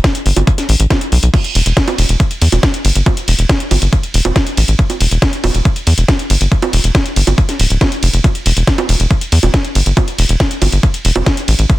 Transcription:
0.04 kick, snare, closed hi-hat
0.15 closed hi-hat
0.26 analog synth bass G1, open hi-hat
0.36 analog synth bass G1, closed hi-hat, high bongo
0.47 kick, closed hi-hat
0.58 snare, closed hi-hat
0.69 analog synth bass A1, open hi-hat
0.80 analog synth bass A1, closed hi-hat
0.90 kick, snare, closed hi-hat, high bongo
1.01 closed hi-hat
1.12 analog synth bass B1, open hi-hat
1.23 analog synth bass B1, closed hi-hat
1.34 kick, closed hi-hat, crash, high bongo
1.44 closed hi-hat
1.55 analog synth bass E1, open hi-hat, ride
1.66 analog synth bass E1, closed hi-hat
1.77 kick, snare, closed hi-hat
1.88 closed hi-hat, high bongo
1.98 analog synth bass E1, open hi-hat, ride
2.09 analog synth bass E1, closed hi-hat
2.20 kick, closed hi-hat
2.31 closed hi-hat
2.42 analog synth bass E2, open hi-hat, ride
2.52 analog synth bass E1, closed hi-hat, high bongo
2.63 kick, snare, closed hi-hat
2.74 closed hi-hat
2.85 analog synth bass G1, open hi-hat, ride
2.95 analog synth bass G1, closed hi-hat
3.06 kick, closed hi-hat, high bongo
3.17 closed hi-hat
3.28 analog synth bass E1, open hi-hat, ride
3.39 analog synth bass E1, closed hi-hat
3.49 kick, snare, closed hi-hat
3.60 closed hi-hat
3.71 analog synth bass G1, open hi-hat, ride, high bongo
3.82 analog synth bass G1, closed hi-hat
3.93 kick, closed hi-hat
4.03 closed hi-hat
4.14 analog synth bass E1, open hi-hat, ride
4.25 analog synth bass E1, closed hi-hat, high bongo
4.36 kick, snare, closed hi-hat
4.47 closed hi-hat
4.57 analog synth bass A1, open hi-hat, ride
4.68 analog synth bass A1, closed hi-hat
4.79 kick, closed hi-hat
4.90 closed hi-hat, high bongo
5.00 analog synth bass E1, open hi-hat, ride
5.11 analog synth bass E1, closed hi-hat
5.22 kick, snare, closed hi-hat
5.33 closed hi-hat
5.44 analog synth bass E1, open hi-hat, ride, high bongo
5.54 analog synth bass E1, closed hi-hat
5.65 kick, closed hi-hat
5.76 closed hi-hat
5.87 analog synth bass E2, open hi-hat, ride
5.98 analog synth bass E1, closed hi-hat
6.08 kick, snare, closed hi-hat, high bongo
6.19 closed hi-hat
6.30 analog synth bass G1, open hi-hat, ride
6.41 analog synth bass G1, closed hi-hat
6.52 kick, closed hi-hat
6.62 closed hi-hat, high bongo
6.73 analog synth bass E1, open hi-hat, ride
6.84 analog synth bass E1, closed hi-hat
6.95 kick, snare, closed hi-hat
7.06 closed hi-hat
7.16 analog synth bass G1, open hi-hat, ride
7.27 analog synth bass G1, closed hi-hat, high bongo
7.38 kick, closed hi-hat
7.49 snare, closed hi-hat
7.59 analog synth bass D1, open hi-hat, ride
7.70 analog synth bass D1, closed hi-hat
7.81 kick, snare, closed hi-hat, high bongo
7.92 closed hi-hat
8.03 analog synth bass F1, open hi-hat, ride
8.13 analog synth bass F1, closed hi-hat
8.24 kick, closed hi-hat, high bongo
8.35 closed hi-hat
8.46 analog synth bass E1, open hi-hat, ride
8.57 analog synth bass E1, closed hi-hat
8.67 kick, snare, closed hi-hat
8.78 closed hi-hat, high bongo
8.89 analog synth bass E1, open hi-hat, ride
9.00 analog synth bass E1, closed hi-hat
9.11 kick, closed hi-hat
9.21 closed hi-hat
9.32 analog synth bass E2, open hi-hat, ride
9.43 analog synth bass E1, closed hi-hat, high bongo
9.54 kick, snare, closed hi-hat
9.65 closed hi-hat
9.75 analog synth bass G1, open hi-hat, ride
9.86 analog synth bass G1, closed hi-hat
9.97 kick, closed hi-hat, high bongo
10.08 closed hi-hat
10.18 analog synth bass E1, open hi-hat, ride
10.29 analog synth bass E1, closed hi-hat
10.40 kick, snare, closed hi-hat
10.51 closed hi-hat
10.62 analog synth bass G1, open hi-hat, ride, high bongo
10.72 analog synth bass G1, closed hi-hat
10.83 kick, closed hi-hat
10.94 closed hi-hat
11.05 analog synth bass E1, open hi-hat, ride
11.16 analog synth bass E1, closed hi-hat, high bongo
11.26 kick, snare, closed hi-hat
11.37 closed hi-hat
11.48 analog synth bass A1, open hi-hat, ride
11.59 analog synth bass A1, closed hi-hat
11.70 kick, closed hi-hat

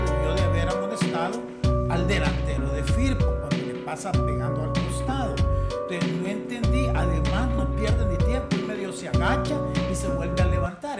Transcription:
Already playing: upright bass B1, upright piano B2 D3 B4, horn section D4 F#4 A#4, vibraphone C#5 C#6
0.06 upright piano D4, shaker
0.37 upright bass F#1, vibraphone C#5 C#6, closed hi-hat
0.69 upright piano B4, vibraphone D5 D6, closed hi-hat, shaker
1.01 upright piano B2, snare, closed hi-hat
1.33 shaker
1.64 upright bass B1, upright piano B2, vibraphone D5 D6, kick, closed hi-hat
1.95 upright piano D3, vibraphone C#5 C#6
2.25 snare, closed hi-hat
2.58 upright piano C#3
2.87 upright bass F#1, vibraphone C#5 C#6, kick, closed hi-hat
3.20 upright piano B4, vibraphone D5 D6, kick, closed hi-hat
3.51 upright piano B2, snare, closed hi-hat
4.13 upright bass B1, upright piano B2, vibraphone D5 D6, kick, closed hi-hat
4.45 upright piano D3, vibraphone C#5 C#6
4.75 snare, closed hi-hat
5.08 upright piano C#3
5.37 upright bass F#1, vibraphone C#5 C#6, kick, closed hi-hat
5.69 upright piano B4, vibraphone D5 D6, closed hi-hat
6.01 upright piano B2, snare, closed hi-hat
6.62 upright bass B1, upright piano B2, vibraphone D5 D6, kick, closed hi-hat
6.94 upright piano D3, vibraphone C#5 C#6
7.25 snare, closed hi-hat
7.58 upright piano C#3
7.87 upright bass F#1, vibraphone C#5, kick, closed hi-hat
7.92 vibraphone C#6
8.18 upright piano B4, vibraphone D5 D6, kick, closed hi-hat
8.51 upright piano B2, snare, closed hi-hat
9.13 upright bass B1, upright piano B2, vibraphone D5 D6, kick, closed hi-hat
9.45 upright piano D3, vibraphone C#5 C#6, closed hi-hat
9.75 snare, closed hi-hat
10.08 upright piano C#3
10.37 upright bass F#1, vibraphone C#5 C#6, kick, closed hi-hat

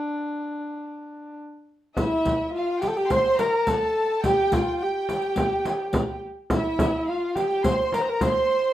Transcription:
Already playing: kamancheh D4
1.96 kamancheh E4, violin section E5, riq, frame drum
2.25 riq, frame drum
2.52 kamancheh F4, violin section F5
2.79 kamancheh G4, violin section G5, riq
2.83 frame drum
2.87 kamancheh A4
2.97 kamancheh G4, riq
3.07 kamancheh C5, violin section C6, riq, frame drum
3.37 kamancheh A#4, violin section A#5, riq, frame drum
3.64 kamancheh A4, violin section A5, riq, frame drum
4.22 kamancheh G4, violin section G5, riq, frame drum
4.52 kamancheh F4, riq, frame drum
4.80 kamancheh G4, violin section G5
5.09 riq, frame drum
5.22 riq
5.36 riq, frame drum
5.65 riq, frame drum
5.93 riq, frame drum
6.50 kamancheh E4, violin section E5, riq, frame drum
6.79 riq, frame drum
7.08 kamancheh F4, violin section F5
7.35 kamancheh G4, violin section G5, riq, frame drum
7.50 riq
7.64 kamancheh C5, violin section C6, riq, frame drum
7.92 kamancheh A#4, violin section A#5, riq, frame drum
8.01 kamancheh C5
8.09 kamancheh A#4
8.21 kamancheh C5, violin section C6, riq, frame drum

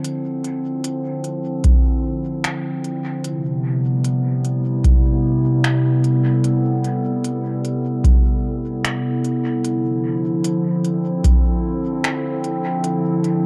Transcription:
Already playing: ambient pad D3 F3 C4 E4 A4
0.04 closed hi-hat
0.44 closed hi-hat
0.84 closed hi-hat
1.24 closed hi-hat
1.64 kick, closed hi-hat
2.44 finger snap, closed hi-hat
2.84 closed hi-hat
3.24 ambient pad C3, closed hi-hat
3.44 ambient pad B3
3.49 ambient pad G3
4.04 closed hi-hat
4.43 ambient pad E4, closed hi-hat
4.84 kick, closed hi-hat
5.64 finger snap, closed hi-hat
5.92 ambient pad A4
6.04 closed hi-hat
6.44 closed hi-hat
6.84 closed hi-hat
7.24 closed hi-hat
7.65 closed hi-hat
8.04 kick, closed hi-hat
8.85 finger snap, closed hi-hat
9.24 closed hi-hat
9.64 ambient pad D3, closed hi-hat
9.72 ambient pad F3
10.44 closed hi-hat
10.64 ambient pad C4
10.85 closed hi-hat
11.24 kick, closed hi-hat
12.04 finger snap, closed hi-hat
12.44 closed hi-hat
12.84 closed hi-hat
13.24 closed hi-hat

